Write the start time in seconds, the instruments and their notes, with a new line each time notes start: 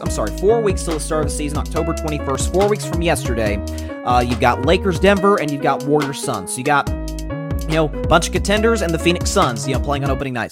0.06 808-style bass G#1, upright piano D#4 D#5, kick, closed hi-hat
0.27 closed hi-hat
0.38 closed hi-hat
0.49 808-style bass D#3, upright piano C#4 C#5
0.70 808-style bass G#1, kick
0.80 closed hi-hat
0.91 snare, clap
1.02 808-style bass G1
1.12 upright piano B3 B4
1.23 808-style bass G#1, kick
1.44 808-style bass B1
1.55 808-style bass G#1, kick, closed hi-hat
1.66 closed hi-hat
1.76 808-style bass C#2, upright piano E4 E5, closed hi-hat
1.97 closed hi-hat
2.08 closed hi-hat
2.19 808-style bass E2, upright piano C#4 C#5
2.29 cross-stick
2.40 808-style bass C#2, kick, closed hi-hat
2.47 closed hi-hat
2.54 closed hi-hat
2.61 808-style bass C#3, snare, clap, closed hi-hat
2.68 closed hi-hat
2.75 closed hi-hat
2.82 upright piano D#4 D#5
2.93 808-style bass C#2, kick, closed hi-hat
3.14 808-style bass C#3
3.25 808-style bass C#2, upright piano C#4 C#5, kick, closed hi-hat
3.46 808-style bass D#2, upright piano D#4 D#5, kick, closed hi-hat
3.67 closed hi-hat
3.78 closed hi-hat
3.89 upright piano C#4 C#5
4.10 808-style bass D#2, kick
4.21 closed hi-hat
4.31 snare, clap
4.53 808-style bass G2, upright piano A#3 A#4
4.63 808-style bass D#2, kick
4.95 808-style bass D#2, kick, closed hi-hat
5.06 closed hi-hat
5.16 upright piano D#4 D#5, closed hi-hat
5.38 closed hi-hat
5.48 closed hi-hat
5.60 upright piano B3 B4
5.80 closed hi-hat
6.01 upright piano A#3 A#4, snare, clap, closed hi-hat
6.23 upright piano G#3 G#4
6.34 closed hi-hat
6.66 cross-stick, closed hi-hat
6.87 808-style bass G#1, upright piano D#4 D#5, kick, closed hi-hat
7.08 closed hi-hat
7.19 closed hi-hat
7.29 808-style bass D#3, upright piano C#4 C#5
7.51 808-style bass G#1, kick
7.61 closed hi-hat
7.72 snare, clap
7.83 808-style bass G1
7.93 upright piano B3 B4
8.04 808-style bass G#1, kick
8.25 808-style bass B1
8.36 808-style bass G#1, kick, closed hi-hat
8.46 closed hi-hat
8.57 808-style bass C#2, upright piano E4 E5, closed hi-hat
8.78 closed hi-hat
8.89 closed hi-hat
9.00 808-style bass E2, upright piano C#4 C#5
9.10 cross-stick
9.21 808-style bass C#2, kick, closed hi-hat
9.28 closed hi-hat
9.35 closed hi-hat
9.42 808-style bass C#3, snare, clap, closed hi-hat
9.49 closed hi-hat
9.56 closed hi-hat
9.63 upright piano D#4 D#5
9.74 808-style bass C#2, kick, closed hi-hat
9.95 808-style bass C#3
10.06 808-style bass C#2, upright piano C#4 C#5, kick, closed hi-hat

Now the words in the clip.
I'm sorry, four weeks till the start of the season, October 21st. Four weeks from yesterday. Uh, you've got Lakers, Denver, and you've got Warriors, Suns. So you got you know bunch of contenders and the Phoenix Suns. You know playing on opening night.